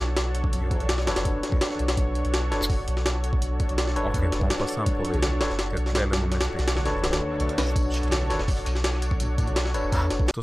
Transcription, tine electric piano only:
1.07 2.50 D4 medium
1.07 2.50 A4 medium
1.07 2.50 B4 medium
1.07 2.50 C#5 loud
2.51 2.62 D4 medium
2.51 2.62 A4 medium
2.51 2.62 B4 medium
2.51 2.62 C#5 loud
3.96 5.39 D4 medium
3.96 5.39 A4 medium
3.96 5.39 B4 medium
3.96 5.39 C#5 loud
5.41 5.51 D4 medium
5.41 5.51 A4 medium
5.41 5.51 B4 medium
5.41 5.51 C#5 loud
6.86 8.28 D4 medium
6.86 8.28 A4 medium
6.86 8.28 B4 medium
6.86 8.28 C#5 loud
8.30 8.40 D4 medium
8.30 8.40 A4 medium
8.30 8.40 B4 medium
8.30 8.40 C#5 loud
9.74 10.31 D4 medium
9.74 10.31 A4 medium
9.74 10.31 B4 medium
9.74 10.31 C#5 loud

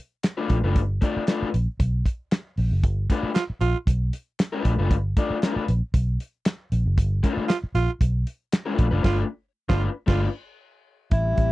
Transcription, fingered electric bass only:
0.50 0.62 A#1 medium
0.64 0.76 F#1 medium
0.76 0.98 G1 loud
1.17 muted fingered electric bass stroke soft
1.42 muted fingered electric bass stroke soft
1.54 1.66 A#1 medium
1.79 2.02 B1 medium
2.58 2.70 A#1 medium
2.72 2.84 F#1 medium
2.84 3.06 G1 loud
3.23 muted fingered electric bass stroke soft
3.50 muted fingered electric bass stroke soft
3.61 3.73 A#1 loud
3.87 4.10 B1 loud
4.65 4.77 A#1 medium
4.78 4.91 F#1 medium
4.91 5.13 G1 loud
5.30 muted fingered electric bass stroke medium
5.56 muted fingered electric bass stroke medium
5.69 5.80 A#1 medium
5.94 6.17 B1 medium
6.72 6.84 A#1 medium
6.86 6.98 F#1 medium
6.98 7.20 G1 loud
7.37 muted fingered electric bass stroke soft
7.63 muted fingered electric bass stroke medium
7.75 7.87 A#1 medium
8.01 8.23 B1 medium
8.79 8.91 A#1 medium
8.91 9.02 F#1 medium
9.04 9.22 G1 loud
9.70 9.87 G1 loud
10.08 10.26 G1 loud
11.12 11.35 A1 medium
11.38 11.50 A1 medium

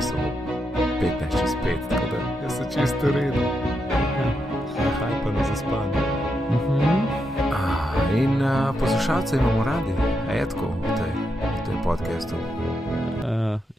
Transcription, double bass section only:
0.18 0.26 B1 soft
0.46 0.54 B1 soft
0.75 0.83 B1 medium
1.04 1.12 B1 soft
1.33 1.41 B1 medium
1.63 1.71 B1 soft
1.91 1.99 B1 medium
2.21 2.29 B1 soft
2.49 2.57 B1 soft
2.78 2.86 B1 medium
3.06 3.14 B1 soft
3.35 3.43 B1 medium
3.64 3.72 B1 soft
3.93 4.01 C#2 medium
4.22 4.30 C#2 medium
4.50 4.58 C#2 soft
4.79 4.87 C#2 medium
5.08 5.16 C#2 soft
5.37 5.45 C#2 medium
5.66 5.74 C#2 soft
5.94 6.02 C#2 medium
6.23 6.31 C#2 soft
6.52 6.60 C#2 soft
6.81 6.89 C#2 medium
7.09 7.17 C#2 soft
7.39 7.47 C#2 medium
7.67 7.75 C#2 soft
7.96 8.04 A1 medium
8.25 8.33 A1 soft
8.54 8.62 A1 soft
8.82 8.90 A1 medium
9.11 9.19 A1 soft
9.40 9.48 A1 medium
9.69 9.77 A1 soft
9.98 10.06 A1 medium
10.27 10.35 A1 soft
10.56 10.64 A1 soft
10.85 10.93 A1 medium
11.14 11.22 A1 soft
11.42 11.50 A1 soft
11.71 11.79 A1 soft
12.00 12.08 E1 soft
12.29 12.37 E1 soft
12.58 12.66 E1 soft
12.86 12.94 E1 soft
13.15 13.22 E1 soft

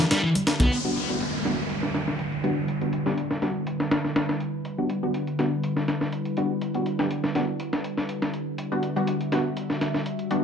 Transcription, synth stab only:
0.84 0.97 G3 medium
0.84 0.97 B3 medium
0.84 0.97 D4 medium
0.84 0.97 F#4 medium
1.09 1.29 G3 medium
1.09 1.29 B3 medium
1.09 1.29 D4 medium
1.09 1.29 F#4 medium
1.45 1.59 G3 medium
1.45 1.59 B3 medium
1.45 1.59 D4 medium
1.45 1.59 F#4 medium
2.44 2.57 G3 medium
2.44 2.57 B3 medium
2.44 2.57 D4 medium
2.44 2.57 F#4 medium
2.81 3.03 G3 medium
2.81 3.03 B3 medium
2.81 3.03 D4 medium
2.81 3.03 F#4 medium
3.06 3.18 G3 medium
3.06 3.18 B3 medium
3.06 3.18 D4 medium
3.06 3.18 G4 loud
3.42 3.63 G3 medium
3.42 3.63 B3 medium
3.42 3.63 D4 medium
3.42 3.63 F#4 medium
4.78 4.90 G3 medium
4.78 4.90 B3 medium
4.78 4.90 D4 medium
4.78 4.90 F#4 medium
5.03 5.23 G3 medium
5.03 5.23 B3 medium
5.03 5.23 D4 medium
5.03 5.23 F#4 medium
5.39 5.52 G3 medium
5.39 5.52 B3 medium
5.39 5.52 D4 medium
5.39 5.52 F#4 medium
6.37 6.51 G3 medium
6.37 6.51 B3 medium
6.37 6.51 D4 medium
6.37 6.51 F#4 medium
6.75 6.96 G3 medium
6.75 6.96 B3 medium
6.75 6.96 D4 medium
6.75 6.96 F#4 medium
6.99 7.11 G3 medium
6.99 7.11 B3 medium
6.99 7.11 D4 medium
6.99 7.11 G4 medium
7.36 7.56 G3 medium
7.36 7.56 B3 medium
7.36 7.56 D4 medium
7.36 7.56 F#4 medium
8.72 8.84 G3 medium
8.72 8.84 B3 medium
8.72 8.84 D4 medium
8.72 8.84 F#4 medium
8.96 9.16 G3 medium
8.96 9.16 B3 medium
8.96 9.16 D4 medium
8.96 9.16 F#4 medium
9.32 9.46 G3 medium
9.32 9.46 B3 medium
9.32 9.46 D4 medium
9.32 9.46 F#4 medium
10.31 10.43 G3 medium
10.31 10.43 B3 medium
10.31 10.43 D4 medium
10.31 10.43 F#4 medium

